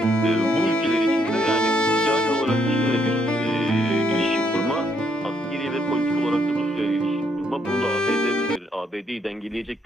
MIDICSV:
0, 0, Header, 1, 3, 480
1, 0, Start_track
1, 0, Key_signature, -1, "minor"
1, 0, Tempo, 825309
1, 15, Time_signature, 6, 3, 24, 8
1, 975, Tempo, 796813
1, 1935, Tempo, 852273
1, 2415, Tempo, 884956
1, 4335, Tempo, 825309
1, 4854, End_track
2, 0, Start_track
2, 0, Title_t, "Cello"
2, 0, Program_c, 0, 42
2, 13, Note_on_c, 0, 64, 86
2, 746, Note_on_c, 0, 69, 106
2, 755, Note_off_c, 0, 64, 0
2, 1443, Note_off_c, 0, 69, 0
2, 1447, Note_on_c, 0, 60, 96
2, 1937, Note_on_c, 0, 62, 75
2, 1946, Note_off_c, 0, 60, 0
2, 2175, Note_on_c, 0, 64, 89
2, 2183, Note_off_c, 0, 62, 0
2, 2883, Note_off_c, 0, 64, 0
2, 2886, Note_on_c, 0, 62, 62
2, 4076, Note_off_c, 0, 62, 0
2, 4335, Note_on_c, 0, 67, 89
2, 4827, Note_on_c, 0, 70, 80
2, 4836, Note_off_c, 0, 67, 0
2, 4854, Note_off_c, 0, 70, 0
2, 4854, End_track
3, 0, Start_track
3, 0, Title_t, "Nylon-string guitar"
3, 0, Program_c, 1, 24
3, 13, Note_on_c, 1, 45, 77
3, 131, Note_on_c, 1, 64, 63
3, 255, Note_on_c, 1, 61, 62
3, 327, Note_off_c, 1, 64, 0
3, 381, Note_on_c, 1, 52, 58
3, 452, Note_off_c, 1, 61, 0
3, 505, Note_on_c, 1, 64, 62
3, 578, Note_off_c, 1, 52, 0
3, 623, Note_on_c, 1, 61, 65
3, 699, Note_off_c, 1, 64, 0
3, 742, Note_on_c, 1, 57, 64
3, 814, Note_off_c, 1, 61, 0
3, 858, Note_on_c, 1, 64, 64
3, 929, Note_off_c, 1, 57, 0
3, 973, Note_on_c, 1, 61, 57
3, 1045, Note_off_c, 1, 64, 0
3, 1091, Note_on_c, 1, 52, 58
3, 1163, Note_off_c, 1, 61, 0
3, 1208, Note_on_c, 1, 64, 65
3, 1281, Note_off_c, 1, 52, 0
3, 1336, Note_on_c, 1, 61, 60
3, 1400, Note_off_c, 1, 64, 0
3, 1424, Note_off_c, 1, 45, 0
3, 1452, Note_off_c, 1, 61, 0
3, 1455, Note_on_c, 1, 46, 82
3, 1570, Note_on_c, 1, 62, 60
3, 1690, Note_on_c, 1, 50, 59
3, 1763, Note_off_c, 1, 62, 0
3, 1807, Note_on_c, 1, 58, 55
3, 1886, Note_off_c, 1, 50, 0
3, 1930, Note_on_c, 1, 62, 60
3, 2003, Note_off_c, 1, 58, 0
3, 2045, Note_on_c, 1, 50, 59
3, 2121, Note_off_c, 1, 62, 0
3, 2153, Note_off_c, 1, 46, 0
3, 2163, Note_on_c, 1, 45, 66
3, 2168, Note_off_c, 1, 50, 0
3, 2285, Note_on_c, 1, 55, 54
3, 2407, Note_on_c, 1, 61, 51
3, 2482, Note_off_c, 1, 55, 0
3, 2525, Note_on_c, 1, 55, 51
3, 2601, Note_off_c, 1, 61, 0
3, 2647, Note_on_c, 1, 52, 56
3, 2720, Note_off_c, 1, 55, 0
3, 2762, Note_on_c, 1, 61, 51
3, 2841, Note_off_c, 1, 52, 0
3, 2867, Note_off_c, 1, 45, 0
3, 2882, Note_on_c, 1, 50, 68
3, 2887, Note_off_c, 1, 61, 0
3, 3005, Note_on_c, 1, 53, 50
3, 3128, Note_on_c, 1, 62, 53
3, 3202, Note_off_c, 1, 53, 0
3, 3249, Note_on_c, 1, 53, 47
3, 3324, Note_off_c, 1, 62, 0
3, 3366, Note_on_c, 1, 62, 46
3, 3447, Note_off_c, 1, 53, 0
3, 3488, Note_on_c, 1, 53, 46
3, 3566, Note_off_c, 1, 62, 0
3, 3611, Note_on_c, 1, 62, 48
3, 3687, Note_off_c, 1, 53, 0
3, 3733, Note_on_c, 1, 53, 47
3, 3809, Note_off_c, 1, 62, 0
3, 3857, Note_on_c, 1, 62, 45
3, 3929, Note_off_c, 1, 53, 0
3, 3977, Note_on_c, 1, 53, 47
3, 4051, Note_off_c, 1, 62, 0
3, 4095, Note_on_c, 1, 62, 47
3, 4170, Note_off_c, 1, 53, 0
3, 4215, Note_on_c, 1, 53, 47
3, 4286, Note_off_c, 1, 62, 0
3, 4308, Note_off_c, 1, 50, 0
3, 4329, Note_on_c, 1, 43, 75
3, 4332, Note_off_c, 1, 53, 0
3, 4567, Note_off_c, 1, 43, 0
3, 4576, Note_on_c, 1, 58, 60
3, 4580, Note_on_c, 1, 62, 63
3, 4792, Note_off_c, 1, 58, 0
3, 4792, Note_off_c, 1, 62, 0
3, 4814, Note_on_c, 1, 58, 53
3, 4815, Note_on_c, 1, 62, 61
3, 4854, Note_off_c, 1, 58, 0
3, 4854, Note_off_c, 1, 62, 0
3, 4854, End_track
0, 0, End_of_file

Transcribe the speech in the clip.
E, bu ülkeler içinde yani ticari olarak Çin'le bir e, ilişki kurma, askeri ve politik olarak da Rusya ile ilişki kurma, bunu da ABD üzeri ABD'yi dengeleyecek